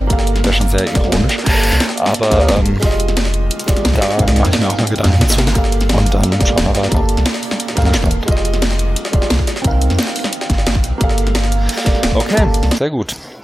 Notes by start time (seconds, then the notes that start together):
Already playing: C4 D#4 A#4 D5 F5
0.07 G1 A#3 G4 A4, kick, closed hi-hat
0.13 F5
0.19 snare
0.27 closed hi-hat
0.36 snare, closed hi-hat
0.44 snare, closed hi-hat
0.53 snare, closed hi-hat
0.61 closed hi-hat
0.78 closed hi-hat
0.87 snare, closed hi-hat
0.94 F1 A#3 G4 A4 D5, kick, snare, closed hi-hat
1.04 snare
1.12 D1, snare, closed hi-hat
1.21 kick
1.29 snare, closed hi-hat
1.38 snare
1.44 G1 A#3 G4 A4, kick, closed hi-hat
1.49 A5
1.63 closed hi-hat
1.72 C2, snare, closed hi-hat
1.80 snare, closed hi-hat
1.89 snare, closed hi-hat
1.98 closed hi-hat
2.06 snare
2.14 closed hi-hat
2.23 snare, closed hi-hat
2.30 D2 A#3 G4 A4 F5, kick, snare, closed hi-hat
2.39 A#3 G4 A4 F5, snare
2.48 D1, snare, closed hi-hat
2.57 kick
2.66 F1, closed hi-hat
2.80 F1 G#3 F4 G4, kick, closed hi-hat
2.85 D#5
2.91 snare
3.00 closed hi-hat
3.08 snare, closed hi-hat
3.17 snare, closed hi-hat
3.25 snare, closed hi-hat
3.34 closed hi-hat
3.51 closed hi-hat
3.59 closed hi-hat
3.66 D#1 G#3 F4 G4 D5, kick, snare, closed hi-hat
3.76 snare, closed hi-hat
3.85 C2, snare, closed hi-hat
3.93 kick, snare
4.02 snare, closed hi-hat
4.11 snare
4.16 C2 C4 D#4 A#4, kick, closed hi-hat
4.22 F5
4.28 snare, closed hi-hat
4.36 snare, closed hi-hat
4.45 F2, snare, closed hi-hat
4.53 snare, closed hi-hat
4.62 snare, closed hi-hat
4.70 closed hi-hat
4.79 snare
4.87 closed hi-hat
4.96 closed hi-hat
5.04 F2, snare, closed hi-hat
5.13 snare
5.21 G1, snare, closed hi-hat
5.30 snare, closed hi-hat
5.38 snare, closed hi-hat
5.47 snare, closed hi-hat
5.53 G1 A#3 G4 A4, kick, closed hi-hat
5.58 F5
5.64 snare
5.72 closed hi-hat
5.81 snare, closed hi-hat
5.89 snare, closed hi-hat
5.98 snare, closed hi-hat
6.06 closed hi-hat
6.23 closed hi-hat
6.32 snare, closed hi-hat
6.39 F1 A#3 G4 A4 D5, kick, snare, closed hi-hat
6.49 snare
6.58 D1, snare, closed hi-hat
6.66 kick
6.75 snare, closed hi-hat
6.83 snare
6.89 G1 A#3 G4 A4, kick, closed hi-hat
6.94 A5
7.09 closed hi-hat
7.17 C2, snare, closed hi-hat
7.26 snare, closed hi-hat
7.34 snare, closed hi-hat
7.43 closed hi-hat, open hi-hat
7.51 snare
7.60 closed hi-hat
7.68 snare, closed hi-hat
7.75 D2 A#3 G4 A4 F5, kick, snare, closed hi-hat
7.84 A#3 G4 A4 F5, snare
7.94 D1, snare, closed hi-hat
8.03 kick
8.11 F1, closed hi-hat
8.25 F1 G#3 F4 G4, kick, closed hi-hat
8.31 D#5
8.37 snare
8.45 closed hi-hat
8.54 snare, closed hi-hat
8.62 snare, closed hi-hat
8.71 snare, closed hi-hat
8.79 closed hi-hat
8.96 closed hi-hat
9.05 snare, closed hi-hat
9.12 D#1 G#3 F4 G4 D5, kick, closed hi-hat
9.22 snare
9.30 C2, snare, closed hi-hat
9.39 kick
9.47 snare, closed hi-hat
9.56 snare
9.62 C2 C4 D#4 A#4, kick, closed hi-hat
9.67 F5
9.81 closed hi-hat
9.90 F2, snare, closed hi-hat
9.99 snare, closed hi-hat
10.07 snare, closed hi-hat
10.16 closed hi-hat, open hi-hat
10.24 snare
10.33 closed hi-hat
10.41 snare, closed hi-hat
10.50 G1, kick, snare, closed hi-hat
10.58 snare
10.67 G1, snare, closed hi-hat
10.75 kick
10.84 C2, closed hi-hat
10.98 G1 A#3 G4 A4, kick, closed hi-hat
11.03 F5
11.09 snare
11.18 closed hi-hat
11.27 snare, closed hi-hat
11.35 snare, closed hi-hat
11.44 snare, closed hi-hat
11.52 closed hi-hat
11.69 closed hi-hat
11.78 snare, closed hi-hat
11.85 F1 A#3 G4 A4 D5, kick, snare, closed hi-hat
11.95 snare
12.03 D1, snare, closed hi-hat
12.12 kick
12.20 snare, closed hi-hat
12.29 snare
12.34 G1 A#3 G4 A4, kick, closed hi-hat
12.40 A5
12.54 closed hi-hat
12.63 C2, snare, closed hi-hat
12.71 snare, closed hi-hat